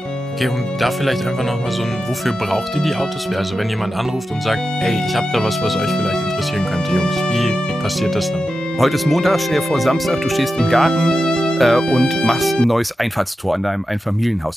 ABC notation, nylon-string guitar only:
X:1
M:4/4
L:1/16
Q:1/4=57
K:Bm
V:1 name="Nylon-string guitar" clef=bass
C, ^A, F, F F, A, F, F F, A, F, F F, A, F, F | D, B, F, F F, B, F, F D, B, F, F F, B, F, F | E, =C G, G G, C G, G E, C G, G G, C G, G |]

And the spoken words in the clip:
Okay, um da vielleicht einfach nochmal so ein, wofür braucht ihr die Autos? Also wenn jemand anruft und sagt, ey, ich habe da was, was euch vielleicht interessieren könnte, Jungs, wie, wie passiert das dann? Heute ist Montag, stell dir vor Samstag, du stehst im Garten äh, und machst ein neues Einfahrtstor an deinem Einfamilienhaus.